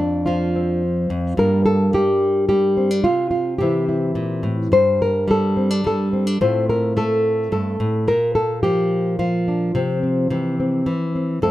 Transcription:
0.00 1.09 F2 medium
0.00 0.82 D4 medium
0.26 1.34 F3 medium
0.26 1.37 F4 medium
0.56 1.35 C4 soft
1.10 1.37 F2 medium
1.37 3.00 G2 medium
1.37 1.93 G3 soft
1.37 3.01 A#3 soft
1.37 2.77 D4 soft
1.37 1.65 A#4 loud
1.66 1.93 A4 medium
1.93 2.48 G3 medium
1.93 2.47 G4 medium
2.49 3.07 G3 medium
2.49 3.03 G4 medium
2.77 2.91 C4 soft
2.91 3.04 D4 soft
3.04 3.57 C3 medium
3.04 3.29 F4 medium
3.31 3.58 F4 medium
3.58 4.15 C3 medium
3.58 4.70 E3 soft
3.58 4.70 C4 soft
3.58 4.72 G4 medium
3.62 3.87 E4 soft
3.89 4.69 E4 soft
4.15 4.44 A#2 medium
4.43 4.71 A2 medium
4.72 6.37 G2 medium
4.72 5.01 C5 loud
5.02 5.29 A#4 medium
5.28 5.83 G3 medium
5.28 5.86 A4 medium
5.57 5.71 C4 soft
5.71 6.13 D4 soft
5.84 6.37 G3 medium
5.84 6.41 A4 medium
6.13 6.27 C4 soft
6.27 6.41 D4 soft
6.41 7.51 A2 medium
6.41 6.95 A3 soft
6.41 8.05 C4 soft
6.41 8.05 F4 soft
6.41 6.69 C5 medium
6.69 6.97 A#4 medium
6.97 8.04 A3 medium
6.97 7.51 A4 medium
7.52 7.80 G2 medium
7.52 8.08 A4 medium
7.80 8.08 A2 medium
8.08 9.74 A#2 medium
8.08 8.35 A#4 medium
8.35 8.62 A4 medium
8.63 9.18 F3 medium
8.63 9.18 G4 medium
9.19 9.71 F3 medium
9.19 10.30 F4 medium
9.48 9.71 D4 soft
9.75 10.27 C3 medium
9.75 10.27 F3 soft
9.75 10.02 C4 soft
10.03 10.27 C4 soft
10.30 10.86 C3 medium
10.30 10.85 E3 soft
10.30 10.59 C4 soft
10.60 11.14 C4 soft
10.86 11.39 E3 medium
11.15 11.40 C4 soft
11.42 11.50 F2 medium
11.42 11.50 F3 soft
11.42 11.50 A3 soft
11.42 11.50 C4 soft
11.42 11.50 A4 loud

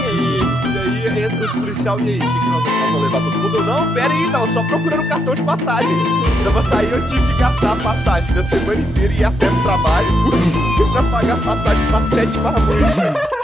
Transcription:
0.00 0.17 E2 medium
0.00 0.17 B2 medium
0.00 0.38 D5 medium
0.19 0.39 E2 medium
0.19 0.39 B2 medium
0.42 0.62 E2 medium
0.42 0.62 B2 medium
0.42 0.64 E5 medium
0.64 0.84 E2 medium
0.64 0.84 B2 medium
0.64 1.50 G5 medium
0.88 1.07 E2 medium
0.88 1.07 B2 medium
1.06 1.27 E2 medium
1.10 1.30 E2 medium
1.10 1.30 B2 medium
1.33 1.52 E2 medium
1.33 1.52 B2 medium
1.57 1.75 E2 medium
1.57 1.75 B2 medium
1.79 1.98 E2 medium
1.79 1.98 B2 medium
2.00 2.19 E2 medium
2.00 2.20 B2 medium
2.22 2.42 E2 medium
2.22 2.42 B2 medium
2.22 2.63 B4 medium
2.42 2.63 E2 medium
2.42 2.63 B2 medium
2.47 2.65 E2 medium
2.47 2.65 B2 medium
2.67 2.88 A2 medium
2.67 2.88 E3 medium
2.67 2.88 A3 medium
2.67 3.09 C5 medium
2.90 3.09 A2 medium
2.90 3.09 E3 medium
3.13 3.32 A2 medium
3.13 3.32 E3 medium
3.13 3.59 D5 medium
3.35 3.54 A2 medium
3.35 3.54 E3 medium
3.58 3.77 A2 medium
3.58 3.77 E3 medium
3.58 4.04 E5 medium
3.80 3.99 A2 medium
3.80 4.00 E3 medium
4.03 4.22 A2 medium
4.03 4.22 E3 medium
4.03 4.26 C5 medium
4.25 4.45 A2 medium
4.25 4.45 E3 medium
4.25 5.12 A5 medium
4.48 4.67 A2 medium
4.48 4.67 E3 medium
4.71 4.90 A2 medium
4.71 4.90 E3 medium
4.93 5.12 A2 medium
4.93 5.12 E3 medium
5.16 5.35 A2 medium
5.16 5.35 E3 medium
5.38 5.57 A2 medium
5.38 5.58 E3 medium
5.62 5.80 A2 medium
5.62 5.80 E3 medium
5.81 6.03 A2 medium
5.81 6.03 E3 medium
5.81 6.28 C5 medium
6.05 6.25 A2 medium
6.05 6.25 E3 medium
6.24 6.41 E1 medium
6.24 6.48 E2 medium
6.24 6.48 B2 medium
6.24 6.48 E3 loud
6.24 6.65 D5 medium
6.24 kick loud
6.24 open hi-hat soft
6.49 6.64 E1 medium
6.49 6.70 E2 medium
6.49 6.70 B2 medium
6.49 kick medium
6.66 7.10 E5 medium
6.71 6.86 E1 medium
6.71 6.92 E2 medium
6.71 6.92 B2 medium
6.71 snare loud
6.71 open hi-hat soft
6.94 7.09 E1 medium
6.94 7.14 E2 medium
6.94 7.15 B2 medium
7.12 7.56 D5 medium
7.17 7.47 E1 medium
7.17 7.37 E2 medium
7.17 7.38 B2 medium
7.17 kick loud
7.17 open hi-hat soft
7.39 7.59 E2 medium
7.39 7.59 B2 medium
7.39 kick medium
7.58 7.77 B1 medium
7.58 7.83 E5 medium
7.58 snare loud
7.58 open hi-hat medium
7.63 7.82 E2 medium
7.63 7.82 B2 medium
7.80 8.68 G5 medium
7.84 7.99 E1 medium
7.84 8.04 E2 medium
7.84 8.04 B2 medium
8.06 8.21 E1 medium
8.06 8.27 E2 medium
8.06 8.27 B2 medium
8.06 kick loud
8.06 open hi-hat soft
8.29 8.44 E1 medium
8.29 8.50 E2 medium
8.29 8.50 B2 medium
8.29 kick medium
8.51 8.67 E1 medium
8.51 8.73 E2 medium
8.51 8.73 B2 medium
8.51 snare loud
8.51 open hi-hat medium
8.74 8.89 E1 medium
8.74 8.95 E2 medium
8.74 8.95 B2 medium
8.95 9.26 E1 medium
8.95 9.18 E2 medium
8.95 9.18 B2 medium
8.95 kick loud
8.95 open hi-hat soft
9.19 9.40 E2 medium
9.19 9.40 B2 medium
9.19 kick medium
9.41 9.57 B1 medium
9.41 9.63 E2 medium
9.41 9.63 B2 medium
9.41 9.87 B4 medium
9.41 snare loud
9.41 open hi-hat soft
9.65 9.80 G1 medium
9.65 9.85 E2 medium
9.65 9.85 B2 medium
9.86 10.02 A1 medium
9.86 10.08 A2 medium
9.86 10.09 E3 loud
9.86 10.09 A3 medium
9.86 10.33 C5 medium
9.86 kick loud
9.86 open hi-hat soft
10.09 10.24 A1 medium
10.09 10.30 A2 medium
10.09 10.30 E3 medium
10.09 kick medium
10.31 10.47 A1 medium
10.31 10.52 A2 medium
10.31 10.52 E3 medium
10.31 10.39 D5 loud
10.31 snare loud
10.31 open hi-hat soft
10.54 10.69 A1 medium
10.54 10.75 A2 medium
10.54 10.75 E3 medium
10.54 10.96 C5 medium
10.77 11.07 A1 medium
10.77 10.98 A2 medium
10.77 10.98 E3 medium
10.77 kick loud
10.77 open hi-hat soft
11.00 11.20 A2 medium
11.00 11.21 E3 medium
11.00 11.41 E5 loud
11.00 kick medium
11.21 11.37 E2 medium
11.21 11.43 A2 medium
11.21 11.43 E3 medium
11.21 snare loud
11.21 open hi-hat soft
11.43 11.60 A1 medium
11.43 11.65 A2 medium
11.43 11.66 E3 medium
11.43 12.96 E5 medium
11.66 11.82 D2 medium
11.66 11.89 D3 medium
11.66 11.89 A3 medium
11.66 11.89 D4 medium
11.66 kick loud
11.66 open hi-hat soft
11.89 12.04 D2 medium
11.89 12.11 D3 medium
11.89 12.11 A3 medium
11.89 kick medium
12.11 12.27 D2 medium
12.11 12.33 D3 medium
12.11 12.33 A3 medium
12.11 snare loud
12.11 open hi-hat soft
12.35 12.49 D2 medium
12.35 12.56 D3 medium
12.35 12.56 A3 medium
12.57 12.87 D2 medium
12.57 12.78 D3 medium
12.57 12.78 A3 medium
12.57 kick loud
12.57 open hi-hat soft
12.79 12.96 D3 medium
12.79 12.96 A3 medium
12.79 kick medium

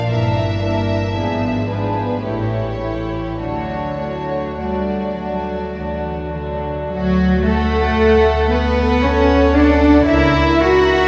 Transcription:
0.09 1.03 G1 medium
0.09 1.03 G2 soft
0.09 0.61 E3 soft
0.09 0.61 A#3 soft
0.09 0.61 D4 soft
0.09 0.61 A#4 soft
0.09 1.65 E5 medium
0.62 1.14 E3 soft
0.62 1.14 A#3 soft
0.62 1.14 D4 soft
0.62 1.14 A#4 soft
1.15 2.10 G#1 soft
1.15 2.10 G#2 soft
1.15 1.67 F3 soft
1.15 1.67 B3 soft
1.15 1.66 D4 soft
1.15 1.66 G#4 soft
1.68 2.22 F3 soft
1.68 2.22 B3 soft
1.68 2.22 D4 soft
1.68 2.22 G#4 soft
1.68 2.22 B4 medium
2.22 3.26 A1 soft
2.22 3.26 A2 soft
2.22 2.79 E3 soft
2.22 2.79 A3 soft
2.22 2.79 E4 soft
2.22 2.79 G4 soft
2.22 3.40 C#5 medium
2.80 3.39 E3 soft
2.80 3.39 A3 soft
2.80 3.39 E4 soft
2.80 3.39 G4 soft
3.40 4.45 D2 soft
3.40 4.46 D3 soft
3.40 3.99 F#3 soft
3.40 3.99 A3 soft
3.40 3.99 D4 soft
3.40 3.99 F#4 soft
3.40 4.57 C#5 medium
4.00 4.58 F#3 soft
4.00 4.58 A3 soft
4.00 4.58 D4 soft
4.00 4.58 F#4 soft
4.59 5.63 D2 soft
4.59 5.17 F#3 soft
4.59 5.14 G3 soft
4.59 5.17 A3 soft
4.59 5.17 D4 soft
4.59 5.17 F#4 soft
4.59 6.35 D5 soft
5.19 5.75 F#3 soft
5.19 5.76 F#3 soft
5.19 5.75 A3 soft
5.19 5.76 D4 soft
5.19 5.75 F#4 soft
5.76 6.78 D2 soft
5.76 6.35 E3 soft
5.76 6.34 F#3 soft
5.76 6.34 A3 soft
5.76 6.34 D4 soft
5.76 6.34 F#4 soft
6.35 6.91 D3 soft
6.35 6.90 F#3 soft
6.35 6.90 A3 soft
6.35 6.91 D4 soft
6.35 6.91 F#4 soft
6.91 7.86 D2 medium
6.91 7.41 F#3 medium
6.91 7.42 F#3 medium
6.91 7.41 F#4 medium
7.44 8.50 A3 medium
7.44 8.51 A3 medium
7.44 8.48 A4 medium
7.44 8.49 A4 medium
7.44 8.49 F#5 medium
7.98 8.90 D2 medium
8.50 9.02 B3 medium
8.50 9.03 B3 medium
8.50 9.54 A4 medium
8.50 9.03 B4 medium
8.50 9.53 F#5 medium
9.03 9.95 D2 medium
9.03 9.55 C#4 medium
9.03 9.56 C#5 medium
9.55 10.07 D4 medium
9.55 10.08 D4 medium
9.55 10.07 A4 medium
9.55 10.08 D5 medium
9.55 10.07 F#5 medium
10.07 11.00 C#2 medium
10.07 10.58 E4 medium
10.07 10.59 E4 medium
10.07 10.60 A#4 medium
10.07 10.60 E5 medium
10.60 11.08 F#4 medium
10.60 11.08 F#4 loud
10.60 11.08 A#4 medium
10.60 11.08 E5 medium
10.60 11.08 F#5 medium

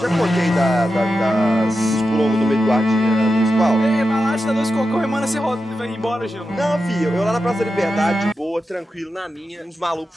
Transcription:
0.00 6.82 A2 soft
0.07 0.15 F3 medium
0.13 0.22 E3 medium
0.20 0.90 F3 medium
0.90 1.34 G3 medium
1.32 1.74 A3 medium
1.75 6.04 A3 medium
6.49 6.60 G3 soft
6.58 7.51 F3 medium
6.99 8.32 A2 soft
7.50 7.96 G3 medium
7.96 8.08 G#3 medium
8.08 8.22 G3 medium
8.22 8.32 G#3 medium

